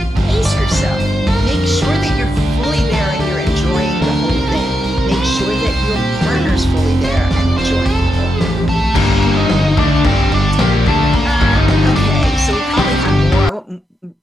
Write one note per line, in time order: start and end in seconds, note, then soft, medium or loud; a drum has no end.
0.00 0.14 F2 medium
0.00 0.14 C3 medium
0.15 0.37 G1 medium
0.15 1.24 G2 medium
0.15 0.42 G2 medium
0.15 1.25 D3 medium
0.15 0.43 D3 medium
0.15 0.44 F3 medium
0.15 1.26 G3 medium
0.15 kick medium
0.15 open hi-hat medium
0.44 0.64 G1 medium
0.44 0.69 G2 medium
0.44 0.69 D3 medium
0.44 0.70 D5 medium
0.44 open hi-hat soft
0.58 kick medium
0.71 0.92 G1 medium
0.71 0.96 G2 medium
0.71 0.96 D3 medium
0.71 1.29 C5 medium
0.71 snare medium
0.71 open hi-hat soft
0.98 1.19 G1 medium
0.98 1.25 G2 medium
0.98 1.25 D3 medium
0.98 1.25 F3 medium
0.98 open hi-hat soft
1.27 1.47 G1 medium
1.27 1.51 G2 medium
1.27 2.35 G2 medium
1.27 1.51 D3 medium
1.27 2.35 D3 medium
1.27 2.37 G3 medium
1.27 1.78 A#4 medium
1.27 kick loud
1.27 open hi-hat medium
1.54 1.74 F2 medium
1.54 1.79 G2 medium
1.54 1.79 D3 medium
1.54 open hi-hat soft
1.81 2.02 G1 medium
1.81 2.07 G2 medium
1.81 2.08 D3 medium
1.81 2.08 F3 medium
1.81 2.20 G4 medium
1.81 snare medium
1.81 open hi-hat medium
2.09 2.30 C#2 medium
2.09 2.34 G2 medium
2.09 kick medium
2.09 open hi-hat soft
2.36 2.57 D2 medium
2.36 3.44 D3 medium
2.36 2.62 D3 medium
2.36 2.63 A3 medium
2.36 3.46 A3 medium
2.36 2.63 D4 medium
2.36 3.46 D4 medium
2.36 kick medium
2.36 open hi-hat soft
2.63 2.84 D2 medium
2.63 2.89 D3 medium
2.63 2.89 A3 medium
2.63 2.89 A#4 medium
2.63 open hi-hat soft
2.78 kick medium
2.92 3.12 D2 medium
2.92 3.17 D3 medium
2.92 3.17 A3 medium
2.92 3.20 A4 medium
2.92 snare medium
2.92 open hi-hat soft
3.19 3.39 D2 medium
3.19 3.45 D3 medium
3.19 3.45 A3 medium
3.19 3.45 D4 medium
3.19 3.75 G4 medium
3.19 open hi-hat soft
3.46 3.67 D2 medium
3.46 4.27 D3 medium
3.46 3.72 D3 medium
3.46 4.28 A3 medium
3.46 3.72 A3 medium
3.46 4.29 D4 medium
3.46 kick loud
3.46 open hi-hat medium
3.74 3.94 D2 medium
3.74 3.99 D3 medium
3.74 3.99 A3 medium
3.74 4.01 A4 medium
3.74 open hi-hat soft
4.01 4.21 D2 medium
4.01 4.27 D3 medium
4.01 4.27 A3 medium
4.01 4.28 D4 medium
4.01 4.48 A#4 medium
4.01 snare medium
4.01 open hi-hat medium
4.28 4.49 C2 medium
4.28 5.37 C3 medium
4.28 4.55 C3 medium
4.28 4.55 D#3 medium
4.28 5.37 G3 medium
4.28 4.55 G3 medium
4.28 5.36 C4 loud
4.28 kick medium
4.28 open hi-hat soft
4.49 4.55 A4 medium
4.56 4.77 C2 medium
4.56 4.83 C3 medium
4.56 4.83 D#3 medium
4.56 4.83 G3 medium
4.56 5.07 A#4 medium
4.56 open hi-hat medium
4.84 5.04 C2 medium
4.84 5.09 C3 medium
4.84 5.09 D#3 medium
4.84 open hi-hat soft
4.98 kick medium
5.11 5.32 C2 medium
5.11 5.37 C3 medium
5.11 5.37 D#3 medium
5.11 5.66 C5 medium
5.11 snare medium
5.11 open hi-hat medium
5.37 5.59 C2 medium
5.37 5.65 C3 medium
5.37 6.48 C3 medium
5.37 5.65 D#3 medium
5.37 6.47 G3 medium
5.37 5.65 G3 medium
5.37 6.46 C4 medium
5.37 open hi-hat soft
5.67 5.87 C2 medium
5.67 5.92 C5 medium
5.67 kick loud
5.67 open hi-hat medium
5.94 6.14 A#2 medium
5.94 6.19 C3 medium
5.94 6.19 D#3 medium
5.94 6.46 G4 medium
5.94 open hi-hat soft
6.21 6.41 D#2 medium
6.21 6.47 C3 medium
6.21 6.48 D#3 medium
6.21 6.48 G3 medium
6.21 snare medium
6.21 open hi-hat medium
6.47 6.69 F1 medium
6.47 7.56 F2 medium
6.47 6.74 F2 medium
6.47 7.57 C3 medium
6.47 6.75 C3 medium
6.47 6.75 F3 medium
6.47 7.57 F3 medium
6.47 kick medium
6.47 open hi-hat soft
6.76 6.96 F1 medium
6.76 7.02 F2 medium
6.76 7.02 C3 medium
6.76 7.03 F3 medium
6.76 open hi-hat medium
7.03 7.24 F1 medium
7.03 7.29 F2 medium
7.03 7.29 C3 medium
7.03 7.57 D5 medium
7.03 open hi-hat soft
7.17 kick medium
7.31 7.51 F1 medium
7.31 7.56 F2 medium
7.31 7.56 C3 medium
7.31 snare medium
7.31 open hi-hat soft
7.58 7.79 F1 medium
7.58 7.84 F2 medium
7.58 8.68 F2 medium
7.58 7.84 C3 medium
7.58 8.67 C3 medium
7.58 8.66 F3 medium
7.58 7.85 F3 medium
7.58 7.83 C5 medium
7.58 open hi-hat soft
7.85 8.06 F1 medium
7.85 8.10 F2 medium
7.85 8.10 C3 medium
7.85 8.42 A4 medium
7.85 kick medium
7.85 open hi-hat medium
8.12 8.33 F1 medium
8.12 8.37 F2 medium
8.12 8.38 C3 medium
8.12 open hi-hat soft
8.40 8.80 A1 medium
8.40 8.66 F2 medium
8.40 8.67 C3 medium
8.40 8.67 F3 medium
8.40 8.64 G4 medium
8.40 snare loud
8.40 open hi-hat medium
8.68 8.93 F2 medium
8.68 8.93 C3 medium
8.68 8.94 A3 medium
8.68 kick medium
8.68 open hi-hat soft
8.94 9.46 G1 loud
8.94 9.48 G2 loud
8.94 9.49 D3 medium
8.94 9.49 G3 loud
8.94 9.38 A#3 loud
8.94 kick loud
8.94 crash loud
8.94 crash medium
9.23 crash medium
9.37 9.79 D#4 loud
9.49 9.75 G1 medium
9.49 9.72 G2 medium
9.49 9.73 D3 medium
9.49 snare loud
9.49 crash medium
9.77 10.03 D2 medium
9.77 10.04 D3 medium
9.77 10.05 A3 loud
9.77 10.05 D4 loud
9.77 10.06 D4 medium
9.77 kick loud
9.77 crash medium
10.05 10.30 G1 loud
10.05 10.31 G2 loud
10.05 10.31 D3 medium
10.05 10.32 G3 loud
10.05 10.34 C4 loud
10.05 kick loud
10.05 crash loud
10.31 10.57 G1 medium
10.31 10.54 G2 medium
10.31 10.54 D3 medium
10.31 10.61 D4 loud
10.31 crash medium
10.59 10.85 A#1 loud
10.59 10.85 A#2 medium
10.59 10.86 F3 medium
10.59 10.86 A#3 loud
10.59 10.88 G4 loud
10.59 snare loud
10.59 crash medium
10.86 11.12 D2 medium
10.86 11.13 D3 medium
10.86 11.13 A3 loud
10.86 11.14 A3 medium
10.86 11.13 D4 loud
10.86 kick loud
10.86 crash medium
11.13 11.57 A#3 loud
11.13 muted overdriven electric guitar stroke medium
11.13 muted fingered electric bass stroke soft
11.13 kick loud
11.13 crash medium
11.40 11.92 G1 loud
11.40 11.94 G2 medium
11.40 11.95 D3 loud
11.40 11.95 G3 medium
11.40 kick loud
11.40 crash medium
11.56 11.95 D#4 loud
11.68 snare loud
11.68 crash medium
11.95 12.22 G1 medium
11.95 12.18 G2 medium
11.95 12.18 D3 medium
11.95 12.21 D4 medium
11.95 crash medium
12.23 12.49 C4 medium
12.23 kick loud
12.23 crash medium
12.51 12.80 D4 loud
12.51 crash medium
12.77 13.03 C2 loud
12.77 13.04 C3 loud
12.77 13.04 G3 medium
12.77 13.05 C4 loud
12.77 13.04 G4 loud
12.77 snare loud
12.77 crash medium
13.03 13.31 G1 medium
13.03 13.26 G2 medium
13.03 13.27 D3 medium
13.03 crash medium
13.08 13.49 G4 loud
13.31 13.49 G1 loud
13.31 13.49 G2 medium
13.31 13.49 D3 medium
13.31 13.49 G3 loud
13.31 kick loud
13.31 crash medium